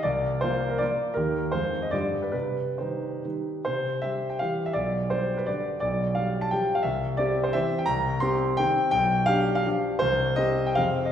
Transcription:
X:1
M:3/4
L:1/16
Q:1/4=166
K:Cm
V:1 name="Grand piano"
d4 c3 B d4 | B4 c3 e d3 =B | =B4 c4 z4 | [K:C] c4 e3 g f3 e |
d4 c3 B d4 | d4 f3 a g3 f | e4 d3 c e3 g | [K:Cm] b4 c'4 g4 |
g4 f3 f z4 | c4 e3 g f3 e |]
V:2 name="Grand piano" clef=bass
C,,4 [F,B,F]4 [F,B,F]4 | [E,,E,B,G]4 [F,,E,A,F]4 [G,,D,G,F]4 | C,4 [E,G,E]4 [E,G,E]4 | [K:C] C,4 [G,G]4 [E,G,G]4 |
B,,,4 [G,G]4 [D,G,G]4 | B,,,4 [G,G]4 [F,G,G]4 | C,,4 [CG]4 [E,CG]4 | [K:Cm] C,,4 [CG]4 [E,CG]4 |
=B,,,4 [DG]4 [F,DG]4 | C,,4 [CG]4 [F,,C,CA]4 |]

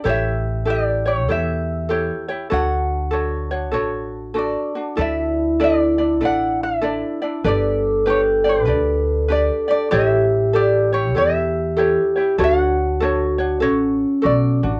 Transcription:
X:1
M:4/4
L:1/8
Q:"Swing" 1/4=97
K:D
V:1 name="Ukulele"
e2 d c e4 | f6 d2 | e2 d2 f e2 z | d2 c B3 d d |
e2 d c e4 | f6 d2 |]
V:2 name="Ukulele"
[EGAc]2 [EGA] [EGc] [EGAc]2 [EGAc] [EGc] | [DFAc]2 [DFAc] [DFc] [DFAc]2 [DFA] [DF] | [DEAd]2 [DEAd] [DEd] [DEAd]2 [DEAd] [DEd] | [DGBd]2 [DGB] [DGd] [DGBd]2 [DGBd] [DGd] |
[EGAc]2 [EGA] [EGc] [EGAc]2 [EGAc] [EGc] | [DFAc]2 [DFAc] [DFc] [FAc]2 [FA] [DF] |]
V:3 name="Vibraphone"
z8 | z8 | E8 | A8 |
G6 G2 | F4 C3 z |]
V:4 name="Upright bass" clef=bass
A,,,4 E,,4 | D,,4 A,,,4 | D,,4 A,,,4 | G,,,4 D,,4 |
A,,,4 E,,4 | D,,4 A,,,2 B,,, A,,, |]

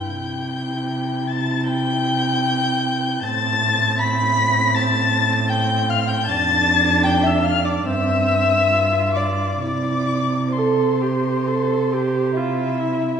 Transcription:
X:1
M:4/4
L:1/16
Q:1/4=75
K:C
V:1 name="Violin"
g'6 a'2 g'8 | a'4 b'4 a'4 g'2 f' g' | a'4 g' e' f' d' e'6 d'2 | d'4 c'8 e4 |]
V:2 name="Violin"
g6 a2 g8 | a4 b4 a4 g2 f g | a4 g e f d e6 d2 | d4 c8 E4 |]
V:3 name="Viola"
E16 | C16 | D8 C4 F4 | E4 A2 G2 A2 G2 F2 E2 |]
V:4 name="Cello" clef=bass
C,16 | A,,16 | F,,8 G,,8 | C,12- C,3 z |]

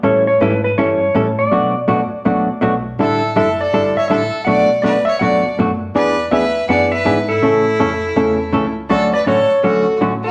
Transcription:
X:1
M:4/4
L:1/16
Q:"Swing" 1/4=163
K:Amix
V:1 name="Electric slide guitar"
c2 c2 B2 B2 c6 d2- | d12 z4 | e4 e2 d4 e2 e4 | f4 d2 e2 f4 z4 |
d4 e4 f2 e4 A2- | A12- A2 z2 | d2 d2 c4 A4 z2 B2 |]
V:2 name="Fiddle"
z16 | z16 | A4 A2 A4 c2 A4 | d4 B2 c2 d4 z4 |
B4 B4 d2 B4 E2- | E12- E2 z2 | A2 B2 A4 F4 z2 G2 |]
V:3 name="Hollow-body jazz guitar"
[E,G,CEA]2 z2 [E,G,CEA] z3 [E,G,CEA]2 z2 [E,G,CEA] z3 | [B,,F,A,DF]2 z2 [B,,F,A,DF] z3 [B,,F,A,DF]2 z2 [B,,F,A,DF] z3 | [D,G,DEA]2 z2 [D,G,DEA] z3 [D,G,DEA]2 z2 [D,G,DEA] z3 | [B,,F,A,DF]2 z2 [B,,F,A,DF] z3 [B,,F,A,DF]2 z2 [B,,F,A,DF] z3 |
[E,B,D^G]2 z2 [E,B,DG] z3 [E,B,DG]2 z2 [E,B,DG] z3 | [C,E,A,CA]2 z2 [C,E,A,CA] z3 [C,E,A,CA]2 z2 [C,E,A,CA] z3 | [D,F,A,CF]2 z2 [D,F,A,CF] z3 [D,F,A,CF]2 z2 [D,F,A,CF] z3 |]
V:4 name="Upright bass" clef=bass
A,,4 ^G,,4 =G,,4 A,,4 | B,,4 F,,2 z2 D,,4 B,,,4 | A,,,4 F,,,4 G,,,2 z2 A,,,2 z2 | B,,,4 C,,4 D,,4 F,,4 |
E,,4 D,,4 F,,4 ^G,,4 | A,,4 =F,,4 E,,4 C,,4 | D,,4 A,,,2 z2 C,,4 A,,,4 |]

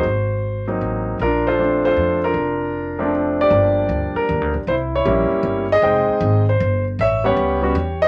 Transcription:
X:1
M:3/4
L:1/8
Q:"Swing" 1/4=156
K:Bb
V:1 name="Grand piano"
[^Fc]3 z3 | [DFB] [FAc]2 [FAc]2 [DFB]- | [DFB]4 z [Gd]- | [K:Cm] [Gd]3 B2 z |
[=Ec] [E_d]4 [A_e]- | [Ae]3 c2 z | [^c=e] [Gc]4 [=c_e] |]
V:2 name="Grand piano"
z3 [_G,B,CE]3 | z2 [F,A,CD]3 z | z3 [F,A,CD]3 | [K:Cm] [F,G,B,D]4- [F,G,B,D] z |
z2 [G,B,_D=E]3 z | [A,CEg]3 z3 | z [G,=B,^C^f]2 [G,B,C^F] z2 |]
V:3 name="Upright bass" clef=bass
_A,,,4 =A,,,2 | B,,,4 F,,2 | F,,,6 | [K:Cm] G,,,2 D,, z (3E,, D,, B,,, |
C,,2 B,,, z G,,,2 | F,,, z A,,,2 G,,,2 | =A,,,2 ^C,,2 =E,,2 |]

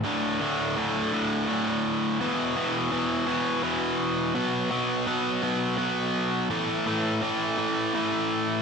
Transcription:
X:1
M:6/8
L:1/8
Q:3/8=56
K:D
V:1 name="Overdriven electric guitar" clef=bass
[D,,A,,D,] [D,,A,,D,] [D,,A,,D,] [D,,A,,D,] [D,,A,,D,]2 | [E,,B,,E,] [E,,B,,E,] [E,,B,,E,] [E,,B,,E,] [E,,B,,E,]2 | [B,,F,B,] [B,,F,B,] [B,,F,B,] [B,,F,B,] [B,,F,B,]2 | [A,,E,A,] [A,,E,A,] [A,,E,A,] [A,,E,A,] [A,,E,A,]2 |]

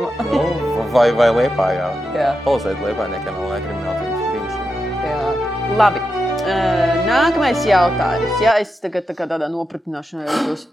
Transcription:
X:1
M:12/8
L:1/16
Q:3/8=57
K:D
V:1 name="Violin section"
a c' b a g6 f e d3 f g2 f2 e2 f a | g2 f g a2 g4 f d e6 d f g a b2 |]
V:2 name="Violin section"
a c' b a g6 f e d3 f g2 f2 e2 f a | g2 f g a2 g4 f d e6 d f g a b2 |]
V:3 name="Viola section"
A c B A G6 F E D3 F G2 F2 E2 F A | G2 F G A2 G4 F D E6 D F G A B2 |]
V:4 name="Cello section" clef=bass
D,6 D,6 D,6 D,6 | B,,6 B,,6 B,,6 B,,6 |]
V:5 name="Double bass section" clef=bass
D,,6 D,,6 D,,6 D,,6 | B,,,6 B,,,6 B,,,6 B,,,6 |]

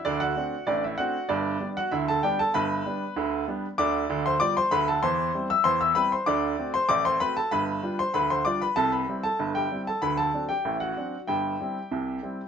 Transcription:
X:1
M:2/4
L:1/16
Q:1/4=96
K:G
V:1 name="Upright piano"
[Dd] [Ff]3 [Dd] [Ee] [Ff]2 | [Dd]3 [Ff] [Ee] [Aa] [Gg] [Aa] | [Bb]6 z2 | [K:C] [dd']3 [cc'] [dd'] [cc'] [Bb] [Aa] |
[cc']3 [ee'] [cc'] [ee'] [Bb] [cc'] | [dd']3 [cc'] [dd'] [cc'] [Bb] [Aa] | [Bb]3 [cc'] [Bb] [cc'] [dd'] [Bb] | [Aa] [Bb]2 [Aa]2 [Gg]2 [Aa] |
[Bb] [Aa]2 [Gg]2 [^F^f]3 | [Gg]8 |]
V:2 name="Upright piano" clef=bass
[D,,D,]2 [A,CD]2 [A,,,A,,]2 [A,CD]2 | [G,,,G,,]2 [G,B,D]2 [D,,D,]2 [G,B,D]2 | [G,,,G,,]2 [G,B,D]2 [D,,D,]2 [G,B,D]2 | [K:C] [D,,D,]2 [D,,D,]2 [G,B,F]2 [D,,D,]2 |
[E,,E,]2 [G,CE]2 [E,,E,]2 [G,CE]2 | [D,,D,]2 [A,C^F]2 [A,,,A,,]2 [A,CF]2 | [G,,,G,,]2 [G,DF]2 [D,,D,]2 [G,DF]2 | [C,,C,]2 [G,CE]2 [G,,,G,,]2 [G,CE]2 |
[D,,D,]2 [^F,CD]2 [A,,,A,,]2 [F,CD]2 | [G,,,G,,]2 [G,CE]2 [C,,C,]2 [G,CE]2 |]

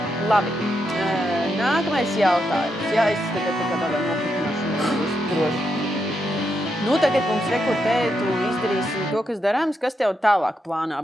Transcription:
X:1
M:4/4
L:1/8
Q:1/4=109
K:D
V:1 name="Cello"
z2 ^G, E B, =G,2 z | E D E2 F2 D2 | ^G,3 B,3 z2 | z F2 E2 D F z |
z8 |]
V:2 name="Overdriven electric guitar" clef=bass
[E,,B,,E,] [E,,B,,E,] [E,,B,,E,] [E,,B,,E,] [G,,D,G,] [G,,D,G,] [G,,D,G,] [G,,D,G,] | [A,,E,A,] [A,,E,A,] [A,,E,A,] [A,,E,A,] [B,,F,B,] [B,,F,B,] [B,,F,B,] [B,,F,B,] | [E,,B,,E,] [E,,B,,E,] [E,,B,,E,] [E,,B,,E,] [G,,D,G,] [G,,D,G,] [G,,D,G,] [G,,D,G,] | [A,,E,A,] [A,,E,A,] [A,,E,A,] [A,,E,A,] [B,,F,B,] [B,,F,B,] [B,,F,B,] [B,,F,B,] |
[D,A,D] z6 z |]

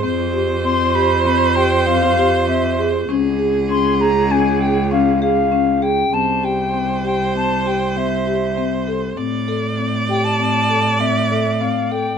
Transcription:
X:1
M:5/4
L:1/16
Q:1/4=98
K:C
V:1 name="Flute"
z4 c'2 b2 b2 g2 f4 e3 z | z4 c'2 _b2 _a2 g2 f2 f4 g2 | a2 g4 g2 a2 g2 e6 z2 | z6 g a a4 e2 e2 f2 g2 |]
V:2 name="Viola"
c16- c4 | _A16- A2 z2 | c16- c4 | d16- d4 |]
V:3 name="Marimba"
C2 G2 C2 G2 C2 G2 C2 G2 C2 _A2 | _D2 _A2 D2 A2 D2 A2 D2 A2 D2 A2 | C2 G2 C2 G2 C2 G2 C2 G2 C2 A2 | C2 A2 C2 G2 C2 A2 C2 A2 C2 A2 |]
V:4 name="Cello" clef=bass
F,,16- F,,4 | _D,,16- D,,4 | C,,16- C,,4 | A,,16- A,,4 |]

